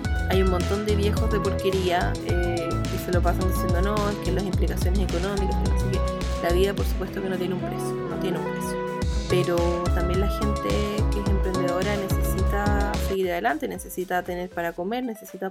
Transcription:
Already playing: string machine G#3 E4
0.04 analog synth bass E2, string machine B2 E3, analog synth lead F#5, kick, closed hi-hat
0.19 analog synth bass E2, closed hi-hat
0.33 analog synth lead E5, kick, closed hi-hat
0.47 analog synth bass E2, closed hi-hat
0.60 analog synth bass E2, snare, closed hi-hat
0.75 closed hi-hat
0.88 analog synth bass E2, closed hi-hat
1.03 analog synth bass E2, closed hi-hat
1.17 analog synth bass E2, analog synth lead C#5, kick, closed hi-hat
1.31 analog synth bass E3, closed hi-hat
1.45 analog synth bass E2, closed hi-hat
1.59 closed hi-hat
1.73 analog synth bass E2, analog synth lead B4, snare, closed hi-hat
1.87 closed hi-hat
2.01 analog synth bass G#1, closed hi-hat
2.15 closed hi-hat
2.29 analog synth bass A1, string machine C#3 A3 E4, analog synth lead F#5, kick, closed hi-hat
2.43 analog synth bass A1, closed hi-hat
2.57 analog synth lead E5, closed hi-hat
2.71 analog synth bass A1, closed hi-hat
2.85 analog synth bass A1, snare, closed hi-hat
2.99 closed hi-hat
3.13 analog synth bass A1, kick, closed hi-hat
3.27 analog synth bass A1, closed hi-hat
3.41 analog synth bass A1, analog synth lead C#5, kick, closed hi-hat
3.55 analog synth bass A2, closed hi-hat
3.69 analog synth bass A1, kick, closed hi-hat
3.83 closed hi-hat
3.97 analog synth bass A1, analog synth lead B4, snare, closed hi-hat
4.11 closed hi-hat
4.25 analog synth bass A1, closed hi-hat
4.39 closed hi-hat
4.53 analog synth bass B1, string machine D#3 F#3 B3 F#4, kick, closed hi-hat
4.67 analog synth bass B1, closed hi-hat
4.81 kick, closed hi-hat
4.95 analog synth bass B1, closed hi-hat
5.09 analog synth bass B1, snare, closed hi-hat
5.23 closed hi-hat
5.37 analog synth bass B1, analog synth lead G#4, closed hi-hat
5.51 analog synth bass B1, closed hi-hat
5.65 analog synth bass B1, analog synth lead B4, kick, closed hi-hat
5.80 analog synth bass B2, closed hi-hat
5.93 analog synth bass B1, analog synth lead C#5, closed hi-hat
6.08 closed hi-hat
6.21 analog synth bass B1, analog synth lead C#5, snare, closed hi-hat
6.36 closed hi-hat
6.50 analog synth bass B1, closed hi-hat
6.64 closed hi-hat
6.77 string machine C#3 G#3 E4, kick, snare
7.62 analog synth lead F#4
7.90 string machine D#3 F#3 F#4
8.11 analog synth lead E4
8.32 analog synth lead A4
8.46 analog synth lead B4
8.74 analog synth lead B4
9.02 analog synth bass C#2, string machine C#3 E3 G#3 E4, synth arpeggio sound E3, kick, closed hi-hat, crash
9.16 synth arpeggio sound G#3
9.30 analog synth bass C#3, synth arpeggio sound C#4, synth keys C#4 E4 G#4, analog synth lead C#5, closed hi-hat
9.44 synth arpeggio sound E5, closed hi-hat
9.58 analog synth bass C#2, analog synth lead C#5, synth arpeggio sound C#6, snare, closed hi-hat
9.72 synth arpeggio sound E5
9.86 analog synth bass C#2, synth keys C#4 E4 G#4, synth arpeggio sound E4, analog synth lead E5, kick, closed hi-hat
10.00 analog synth bass C#2, synth arpeggio sound E5, closed hi-hat
10.14 analog synth bass C#2, synth arpeggio sound E3, analog synth lead E5, kick, closed hi-hat
10.28 synth arpeggio sound G#3
10.42 analog synth bass C#2, synth arpeggio sound C#4, synth keys C#4 E4 G#4, analog synth lead C#5, closed hi-hat
10.56 synth arpeggio sound E5, closed hi-hat
10.70 analog synth bass C#2, synth arpeggio sound C#6, snare, closed hi-hat
10.84 synth arpeggio sound E5
10.98 analog synth bass C#3, synth arpeggio sound G#3, synth keys C#4 E4 G#4, analog synth lead B4, kick, closed hi-hat
11.12 synth arpeggio sound G#5, closed hi-hat
11.26 analog synth bass C#2, synth arpeggio sound E3, kick, closed hi-hat
11.40 synth arpeggio sound G#3
11.54 analog synth bass C#3, synth arpeggio sound C#4, synth keys C#4 E4 B4, analog synth lead C#5, closed hi-hat
11.68 synth arpeggio sound E5, closed hi-hat
11.82 analog synth bass C#2, synth arpeggio sound C#6, snare, closed hi-hat
11.96 synth arpeggio sound E5
12.10 analog synth bass C#2, synth keys C#4 E4 G#4, synth arpeggio sound E4, analog synth lead C#5, kick, closed hi-hat
12.24 analog synth bass C#2, synth arpeggio sound E5, closed hi-hat
12.38 analog synth bass C#2, synth arpeggio sound E3, kick, closed hi-hat
12.52 synth arpeggio sound G#3
12.66 analog synth bass C#2, synth arpeggio sound C#4, synth keys C#4 E4 F#4, analog synth lead B4, kick, closed hi-hat
12.80 synth arpeggio sound E5, closed hi-hat
12.94 analog synth bass C#2, analog synth lead C#5, synth arpeggio sound C#6, snare, closed hi-hat
13.08 synth arpeggio sound E5

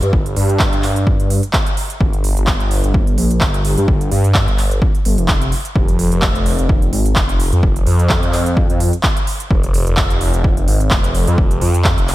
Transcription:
0.02 detuned saw bass G2, closed hi-hat
0.13 detuned saw bass G1, kick
0.26 closed hi-hat
0.36 detuned saw bass G2, open hi-hat
0.49 closed hi-hat
0.59 kick, clap
0.73 detuned saw bass G2, closed hi-hat
0.83 clap, open hi-hat
0.96 closed hi-hat
1.07 kick
1.20 detuned saw bass G2, closed hi-hat
1.30 open hi-hat
1.43 closed hi-hat
1.53 kick, clap
1.67 closed hi-hat
1.77 open hi-hat
1.90 closed hi-hat
2.01 detuned saw bass G1, kick
2.13 closed hi-hat
2.24 open hi-hat
2.37 detuned saw bass G1, closed hi-hat
2.47 kick, clap
2.60 detuned saw bass G1, closed hi-hat
2.71 open hi-hat
2.84 detuned saw bass G1, closed hi-hat
2.94 kick
3.07 closed hi-hat
3.18 detuned saw bass A#1, open hi-hat
3.31 closed hi-hat
3.41 detuned saw bass G1, kick, clap
3.54 closed hi-hat
3.65 open hi-hat
3.77 detuned saw bass G2, closed hi-hat
3.88 detuned saw bass G1, kick
4.01 closed hi-hat
4.12 detuned saw bass G2, open hi-hat
4.24 closed hi-hat
4.34 kick, clap
4.48 detuned saw bass G1, closed hi-hat
4.58 clap, open hi-hat
4.71 closed hi-hat
4.82 kick
4.95 closed hi-hat
5.05 detuned saw bass G1, open hi-hat
5.18 detuned saw bass F1, closed hi-hat
5.28 kick, clap
5.42 closed hi-hat
5.52 open hi-hat
5.65 closed hi-hat
5.76 detuned saw bass F1, kick
5.88 closed hi-hat
5.99 open hi-hat
6.12 detuned saw bass F1, closed hi-hat
6.22 kick, clap
6.35 detuned saw bass F1, closed hi-hat
6.46 open hi-hat
6.59 detuned saw bass F1, closed hi-hat
6.69 kick
6.82 closed hi-hat
6.93 detuned saw bass G#1, open hi-hat
7.06 closed hi-hat
7.16 detuned saw bass F1, kick, clap
7.29 closed hi-hat
7.40 open hi-hat
7.52 detuned saw bass F2, closed hi-hat
7.63 detuned saw bass F1, kick
7.76 closed hi-hat
7.87 detuned saw bass F2, open hi-hat
7.99 closed hi-hat
8.09 kick, clap
8.23 detuned saw bass F2, closed hi-hat
8.33 clap, open hi-hat
8.46 closed hi-hat
8.57 kick
8.70 detuned saw bass F2, closed hi-hat
8.80 open hi-hat
8.93 closed hi-hat
9.03 kick, clap
9.17 closed hi-hat
9.27 open hi-hat
9.40 closed hi-hat
9.51 detuned saw bass F1, kick
9.63 closed hi-hat
9.74 open hi-hat
9.87 detuned saw bass F1, closed hi-hat
9.97 kick, clap
10.10 detuned saw bass F1, closed hi-hat
10.21 open hi-hat
10.34 detuned saw bass F1, closed hi-hat
10.44 kick
10.57 closed hi-hat
10.68 detuned saw bass G#1, open hi-hat
10.81 closed hi-hat
10.91 detuned saw bass F1, kick, clap
11.04 closed hi-hat
11.15 open hi-hat
11.27 detuned saw bass F2, closed hi-hat
11.38 detuned saw bass F1, kick
11.51 closed hi-hat
11.61 detuned saw bass F2, open hi-hat
11.74 closed hi-hat
11.84 kick, clap
11.98 detuned saw bass F1, closed hi-hat
12.08 clap, open hi-hat

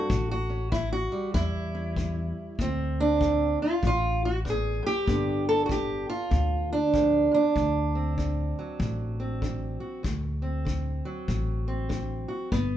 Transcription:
Already playing: steel-string acoustic guitar G2 F#4
0.10 upright bass A1, steel-string acoustic guitar A2, kick
0.31 steel-string acoustic guitar F#4
0.50 steel-string acoustic guitar C#4
0.72 steel-string acoustic guitar E3 E4, kick
0.93 steel-string acoustic guitar F#4
1.12 steel-string acoustic guitar G3
1.34 upright bass E2, steel-string acoustic guitar E2 E4, kick
1.75 steel-string acoustic guitar C#4
1.96 steel-string acoustic guitar E3, kick
2.59 upright bass D2, steel-string acoustic guitar D2 C4, kick
3.00 steel-string acoustic guitar D4
3.21 steel-string acoustic guitar D3, kick
3.62 steel-string acoustic guitar F4
3.83 upright bass A1, steel-string acoustic guitar A2, kick
3.87 steel-string acoustic guitar F4
4.25 steel-string acoustic guitar F#4
4.45 steel-string acoustic guitar E2, kick
4.50 steel-string acoustic guitar G#4
4.83 steel-string acoustic guitar F#2 G4
5.06 upright bass G1, steel-string acoustic guitar G2 D3 B3 D4, kick
5.49 steel-string acoustic guitar A4
5.66 steel-string acoustic guitar D3 F#4, kick
5.72 steel-string acoustic guitar G4
6.10 steel-string acoustic guitar F4
6.31 upright bass D2, steel-string acoustic guitar D3, kick
6.73 steel-string acoustic guitar D4
6.93 steel-string acoustic guitar F2, kick
7.31 steel-string acoustic guitar E2 D4
7.56 upright bass D2, kick
7.95 steel-string acoustic guitar C4
8.18 steel-string acoustic guitar D3, kick
8.59 steel-string acoustic guitar F#3
8.80 upright bass A1, steel-string acoustic guitar A2, kick
9.20 steel-string acoustic guitar C4
9.42 steel-string acoustic guitar D3, kick
9.80 steel-string acoustic guitar F#4
10.03 steel-string acoustic guitar D2, upright bass D2, kick
10.42 steel-string acoustic guitar C4
10.65 steel-string acoustic guitar D3, kick
11.05 steel-string acoustic guitar F#3
11.28 upright bass A1, steel-string acoustic guitar A2, kick
11.68 steel-string acoustic guitar C4
11.89 steel-string acoustic guitar D3, kick
12.28 steel-string acoustic guitar F#4
12.52 upright bass G1, steel-string acoustic guitar G2 B3, kick

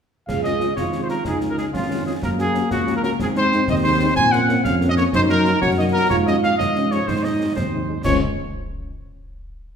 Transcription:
0.27 tuba C#2, euphonium G#4, trumpet section F5, concert bass drum, snare, crash
0.43 french horn section G#3 C#4 F4, trumpet section D#5, snare
0.60 french horn section G#3 C#4 F4, snare
0.76 tuba G#1, euphonium F4, trumpet section C#5, concert bass drum, snare
0.93 french horn section G#3 C#4 F4, snare
1.03 trumpet section C5
1.09 french horn section G#3 C#4 F4, trumpet section A#4, snare
1.25 tuba C#2, euphonium D#4, trumpet section G#4, concert bass drum, snare
1.41 french horn section G#3 C#4 F4, snare
1.50 trumpet section A#4
1.58 french horn section G#3 C#4 F4, trumpet section G#4, snare
1.73 tuba G#1, euphonium C#4, trumpet section F4, concert bass drum, snare
1.89 french horn section G#3 C#4 F4
2.06 french horn section G#3 C#4 F4, trumpet section G#4
2.21 tuba F#2, euphonium A#3, trumpet section A#4, concert bass drum, snare
2.39 french horn section A#3 C#4 F#4, trumpet section G#4, snare
2.55 french horn section A#3 C#4 F#4, snare
2.70 tuba C#2, trumpet section F#4, concert bass drum, snare
2.87 french horn section A#3 C#4 F#4, snare
2.97 trumpet section A#4
3.03 french horn section A#3 C#4 F#4, trumpet section A#4, snare
3.19 tuba G#2, euphonium C4, trumpet section G#4, concert bass drum, snare
3.35 french horn section G#3 C4 D#4, trumpet section C5, snare
3.52 french horn section G#3 C4 D#4, snare
3.67 tuba D#2, trumpet section D#5, concert bass drum, snare
3.84 french horn section G#3 C4 D#4, trumpet section C5
4.01 french horn section G#3 C4 D#4
4.16 tuba A#2, trumpet section G#5, concert bass drum, snare, crash
4.32 french horn section F3 A#3 C#4, trumpet section F#5, snare
4.48 french horn section F3 A#3 C#4, snare
4.64 tuba F2, euphonium C#4, trumpet section F5, concert bass drum, snare
4.80 french horn section F3 A#3 C#4, snare
4.89 trumpet section D#5
4.96 french horn section F3 A#3 C#4, trumpet section C#5, snare
5.13 tuba F#2, euphonium D#4, trumpet section C5, concert bass drum, snare
5.29 french horn section F#3 A#3 D#4, trumpet section A#4, snare
5.45 french horn section F#3 A#3 D#4, snare
5.61 tuba F#2, euphonium F#4, trumpet section C#5, concert bass drum, snare
5.77 french horn section F#3 A#3 D#4, trumpet section D#5
5.93 french horn section F#3 A#3 D#4, trumpet section A#4
6.10 tuba G#2, euphonium F4, trumpet section C#5, concert bass drum, snare
6.26 french horn section F3 G#3 C#4, trumpet section D#5, snare
6.43 french horn section F3 G#3 C#4, trumpet section F5, snare
6.58 tuba G#2, trumpet section D#5, concert bass drum, snare
6.75 french horn section F3 G#3 C#4, snare
6.91 french horn section F3 G#3 C#4, trumpet section C#5, snare
7.08 tuba G#2, euphonium D#4, trumpet section C5, concert bass drum, snare
7.23 french horn section F#3 G#3 D#4, trumpet section D#5
7.39 french horn section F#3 G#3 D#4
7.56 tuba D#2, euphonium C4, trumpet section C5, concert bass drum, snare
7.73 french horn section F#3 G#3 D#4
7.88 french horn section F#3 G#3 D#4
8.04 tuba C#2, french horn section F3 G#3 C#4, trumpet section C#5, concert bass drum, snare, crash

